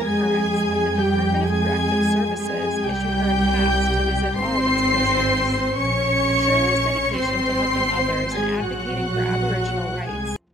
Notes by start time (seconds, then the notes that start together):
0.05 F2 G#3 G#4 G#5 G#6
0.97 G3 G4 G5 G6
1.44 G#3 G#4 G#5 G#6
2.39 G#3 G#4 G#5 G#6
2.84 C2 G3 G4 G5 G6
4.36 G#1 C4 C5 C6 C7
5.77 A#1 C#4 C#5 C#6 C#7
7.16 G#1 C4 C5 C6 C7
8.34 G#3 G#4 G#5 G#6
8.60 A#1 F#3 F#4 F#5 F#6
10.06 C2 G#3 G#4 G#5 G#6